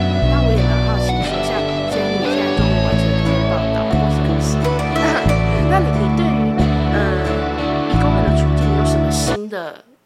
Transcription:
Already playing: fingered electric bass F#2, overdriven electric guitar B2 F#3 B3 D4 F#4, steel-string acoustic guitar F#3 B3 D4 F#4, lead electric guitar E5
0.22 fingered electric bass B1, steel-string acoustic guitar B3 D4 F#4
0.55 steel-string acoustic guitar B2 F#3 B3 D4 F#4, lead electric guitar D5
1.09 lead electric guitar F#5
1.21 fingered electric bass G1, overdriven electric guitar G2 D3 G3 B3 D4 G4, steel-string acoustic guitar G3 B3 D4 A4, lead electric guitar E5
1.56 steel-string acoustic guitar B3 D4 A4
1.90 steel-string acoustic guitar G3 B3 D4 A4, lead electric guitar D5
2.22 overdriven electric guitar G2 D3 G3 B3 D4 G4, steel-string acoustic guitar A4
2.26 steel-string acoustic guitar B3 D4, lead electric guitar C#5
2.56 fingered electric bass A1, overdriven electric guitar A2 E3 A3 C#4 A4, steel-string acoustic guitar A3 C#4
2.61 steel-string acoustic guitar E4 A4
2.92 fingered electric bass A1, steel-string acoustic guitar A3 C#4 E4 A4
3.25 steel-string acoustic guitar A2 E3 A3 C#4 E4 A4
3.57 overdriven electric guitar A2 E3 A3 C#4 A4
3.89 fingered electric bass D2, overdriven electric guitar D3 A3 D4, steel-string acoustic guitar D3 E3 A3 E4 F#4, tonewheel organ E4 F#4 A4 D5, upright piano F#4 D5
3.93 overdriven electric guitar F#4, upright piano E5
4.25 steel-string acoustic guitar A3 E4 F#4
4.60 steel-string acoustic guitar D3 E3 A3 E4 F#4
4.64 mandolin B4
4.79 mandolin D5
4.91 overdriven electric guitar D3 A3 D4 F#4, steel-string acoustic guitar E4 F#4
4.96 steel-string acoustic guitar A3, mandolin E5
5.26 fingered electric bass A1, steel-string acoustic guitar E3 A3 E4 F#4, mandolin D5
5.59 fingered electric bass D2, steel-string acoustic guitar E4 F#4
5.63 steel-string acoustic guitar A3
5.93 steel-string acoustic guitar D3 E3 A3 E4 F#4
6.57 fingered electric bass D2, overdriven electric guitar D3 A3 D4, steel-string acoustic guitar D3 E3 A3 E4, upright piano F#4 D5 E5
6.61 overdriven electric guitar F#4, tonewheel organ F#4 A4 D5 E5, steel-string acoustic guitar F#4
6.92 steel-string acoustic guitar A3 E4 F#4
7.24 steel-string acoustic guitar D3 E3 A3 E4 F#4
7.59 overdriven electric guitar D3 A3 D4 F#4, steel-string acoustic guitar A3 E4 F#4
7.92 fingered electric bass A1, steel-string acoustic guitar E3 A3 E4 F#4
8.27 fingered electric bass D2, steel-string acoustic guitar A3 E4 F#4
8.61 steel-string acoustic guitar D3 E3 A3 E4 F#4
9.26 fingered electric bass B1, overdriven electric guitar B2 F#3 B3 D4 F#4, steel-string acoustic guitar B2 F#3 B3 D4 F#4, tonewheel organ D4 F#4 B4 D5, upright piano F#4 B4
9.31 upright piano D5

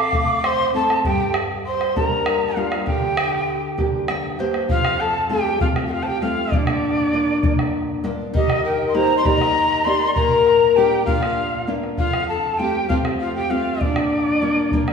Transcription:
Already playing: nylon-string guitar C3, pan flute F5, quena D6
0.13 nylon-string guitar A3 C4 F4, bombo rim, bombo low
0.44 pan flute C5, quena C6, bombo rim
0.60 bombo rim
0.74 nylon-string guitar A3 C4 F4, pan flute A4, quena A5
0.90 bombo rim
1.04 nylon-string guitar G2, pan flute G4, quena G5, bombo low
1.34 bombo rim
1.65 pan flute C5, quena C6, bombo rim
1.81 bombo rim
1.96 nylon-string guitar A#3 D4 G4, pan flute A#4, quena A#5, bombo rim, bombo low
2.26 bombo rim
2.42 bombo rim
2.56 nylon-string guitar A#3 D4 G4, pan flute F4, quena F5
2.72 bombo rim
2.86 nylon-string guitar D3, pan flute G4, quena G5, bombo rim, bombo low
3.02 bombo rim
3.17 bombo rim
3.47 bombo rim
3.78 nylon-string guitar A#3 D4 G4, bombo rim, bombo low
4.08 nylon-string guitar G5, bombo rim
4.24 bombo rim
4.39 nylon-string guitar A#3 D4 G4 C5
4.54 bombo rim
4.69 nylon-string guitar F2, pan flute F4, quena F5, bombo low
4.85 bombo rim
5.00 pan flute A4, quena A5
5.29 nylon-string guitar A3 C4 F4, pan flute G4, quena G5
5.60 nylon-string guitar A3 C4 F4, pan flute F4, quena F5, bombo low
5.76 bombo rim
5.87 pan flute A#4, quena G5
5.91 pan flute F4, quena F5
6.03 pan flute C5, quena A5
6.07 pan flute G4, quena G5
6.21 nylon-string guitar A3 C4 F4, pan flute F4, quena F5, bombo rim
6.52 nylon-string guitar A#2, pan flute D4, quena D5, bombo low
6.67 bombo rim
7.13 nylon-string guitar A#3 D4 F4
7.43 nylon-string guitar A#3 D4 F4, bombo low
7.59 bombo rim
8.04 nylon-string guitar A#3 D4 F4, bombo rim
8.34 nylon-string guitar D#3, pan flute G4, quena D#5, bombo low
8.50 bombo rim
8.64 pan flute A#4, quena G5
8.88 pan flute D#5, quena C6
8.94 nylon-string guitar A#3 D#4 G4, pan flute C5, quena A#5
9.17 pan flute D#5, quena C6
9.24 nylon-string guitar A#3 D#4 G4, pan flute D#5, quena A#5, bombo low
9.41 bombo rim
9.85 nylon-string guitar A#3 D#4 G4, pan flute D5, quena C6, bombo rim
10.14 nylon-string guitar A#2, pan flute A#4, quena A#5, bombo low
10.46 bombo rim
10.76 nylon-string guitar A#3 D4 F4, pan flute G4, quena G5
11.05 nylon-string guitar A#3 D4 F4, pan flute F4, quena F5, bombo rim, bombo low
11.23 bombo rim
11.67 nylon-string guitar A#3 D4 F4
11.84 bombo rim
11.98 nylon-string guitar F2, pan flute F4, quena F5, bombo low
12.13 bombo rim
12.28 pan flute A4, quena A5
12.58 nylon-string guitar A3 C4 F4, pan flute G4, quena G5
12.88 nylon-string guitar A3 C4 F4, pan flute F4, quena F5, bombo low
13.05 bombo rim
13.19 pan flute F4, quena F5
13.35 pan flute G4, quena G5
13.50 nylon-string guitar A3 C4 F4, pan flute F4, quena F5, bombo rim
13.80 nylon-string guitar A#2, pan flute D4, quena D5, bombo low
13.96 bombo rim
14.42 nylon-string guitar A#3 D4 F4
14.71 nylon-string guitar A#3 D4 F4, bombo low
14.88 bombo rim

